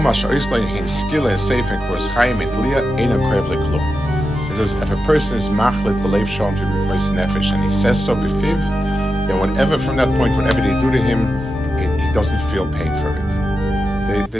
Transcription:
0.00 1.05 G1 medium
0.00 1.05 G2 medium
0.10 0.23 D5 medium
0.24 0.37 D4 medium
0.24 0.37 G4 medium
0.39 0.51 A#5 medium
0.52 0.65 D5 medium
0.67 0.79 G4 medium
0.81 0.93 D3 medium
0.81 0.93 D4 medium
0.95 1.07 A#5 medium
1.09 2.75 G1 medium
1.09 2.74 G2 medium
1.09 1.22 D#5 medium
1.23 1.36 G4 medium
1.37 1.50 G3 medium
1.51 1.64 A#5 loud
1.66 1.78 G5 medium
1.79 1.92 D#5 medium
1.93 2.06 D#4 medium
1.93 2.06 G4 medium
2.07 2.20 A#5 medium
2.22 2.34 D#5 medium
2.36 2.48 G4 medium
2.50 2.62 G3 medium
2.50 2.63 D#4 medium
2.64 2.76 A#5 medium
2.78 3.33 C1 loud
2.78 3.33 C2 loud
2.78 2.91 D#5 medium
2.92 3.05 G4 medium
3.07 3.19 G2 medium
3.20 3.32 A5 loud
3.34 3.90 D1 loud
3.34 3.90 D2 loud
3.34 3.47 D5 medium
3.49 3.62 G4 medium
3.64 3.76 D3 medium
3.78 3.90 A#5 loud
3.92 4.49 D1 medium
3.92 4.49 D2 medium
3.92 4.05 D5 medium
4.06 4.19 F#4 medium
4.20 4.34 A2 medium
4.35 4.48 C6 medium
4.50 6.22 G1 medium
4.50 6.22 G2 medium
4.50 4.64 D5 medium
4.65 4.79 G4 medium
4.80 4.93 D3 medium
4.95 5.08 A#5 medium
5.10 5.23 G5 medium
5.25 5.38 D5 soft
5.39 5.52 D4 medium
5.39 5.52 G4 medium
5.54 5.67 A#5 medium
5.68 5.81 D5 medium
5.83 5.96 G4 medium
5.98 6.11 D3 medium
5.98 6.11 D4 medium
6.12 6.24 A#5 medium
6.26 7.93 G1 medium
6.26 7.93 G2 medium
6.41 6.54 D4 medium
6.55 6.68 G4 medium
6.70 6.83 A#4 medium
6.84 6.97 G5 medium
6.99 7.11 D5 medium
7.13 7.25 G5 medium
7.27 7.39 D5 medium
7.41 7.54 G5 medium
7.55 7.68 A#4 medium
7.70 7.82 D4 medium
7.84 7.96 D3 medium
7.98 9.64 G1 medium
7.98 9.64 G2 medium
8.12 8.25 D#4 medium
8.27 8.39 G4 medium
8.41 8.54 A#4 medium
8.56 8.68 G5 loud
8.69 8.82 D#5 medium
8.84 8.96 G5 medium
8.98 9.10 D#5 medium
9.13 9.24 G5 medium
9.27 9.39 A#4 medium
9.40 9.52 D#4 medium
9.54 9.66 G3 medium
9.68 11.35 C1 loud
9.68 11.35 C2 loud
9.82 9.94 D#4 medium
9.97 10.09 G4 medium
10.11 10.23 A4 medium
10.25 10.37 A5 loud
10.39 10.51 D#5 medium
10.53 10.65 G5 loud
10.67 10.80 D#5 medium
10.82 10.94 A5 medium
10.96 11.09 A4 medium
11.10 11.23 D#4 medium
11.24 11.37 G2 medium
11.39 12.52 D1 medium
11.39 12.52 D2 medium
11.53 11.66 D4 medium
11.69 11.81 G4 medium
11.83 11.95 A4 medium
11.97 12.10 A5 medium
12.12 12.25 D5 medium
12.27 12.39 G5 medium
12.41 12.53 D5 medium
12.55 13.12 D1 medium
12.55 13.12 D2 medium
12.70 12.83 D4 medium
12.84 12.97 F#4 medium
12.99 13.11 A4 medium
13.12 14.26 G1 medium
13.12 14.26 G2 medium
13.27 13.40 D4 medium
13.41 13.54 G4 medium
13.56 13.69 A#4 medium
13.70 13.83 G5 medium
13.85 13.98 D5 medium
13.99 14.12 G5 medium
14.13 14.26 D5 medium

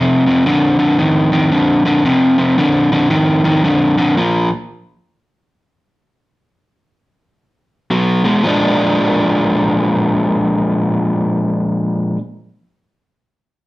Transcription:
0.00 0.23 F2 medium
0.00 0.23 C3 medium
0.26 0.44 F2 medium
0.26 0.44 C3 medium
0.46 0.76 F2 medium
0.46 0.76 D3 medium
0.79 0.97 F2 medium
0.79 0.97 D3 medium
0.98 1.29 F2 medium
0.98 1.29 D#3 medium
1.32 1.50 F2 medium
1.32 1.50 D#3 medium
1.52 1.82 F2 medium
1.52 1.83 D3 medium
1.85 2.03 F2 medium
1.85 2.03 D3 medium
2.05 2.36 F2 medium
2.05 2.36 C3 medium
2.38 2.56 F2 medium
2.38 2.56 C3 medium
2.58 2.89 F2 medium
2.58 2.89 D3 medium
2.92 3.09 F2 medium
2.92 3.10 D3 medium
3.10 3.41 F2 medium
3.10 3.42 D#3 medium
3.44 3.62 F2 medium
3.44 3.63 D#3 medium
3.64 3.95 F2 medium
3.64 3.95 D3 medium
3.98 4.16 F2 medium
3.98 4.16 D3 medium
4.17 4.48 A#2 medium
4.17 4.48 F3 loud
7.90 8.22 B2 medium
7.90 8.22 F#3 medium
8.24 8.42 B2 medium
8.24 8.43 G#3 medium
8.43 12.16 A#2 medium
8.43 12.17 F3 loud
8.43 12.18 G#3 loud
8.47 12.20 D4 loud

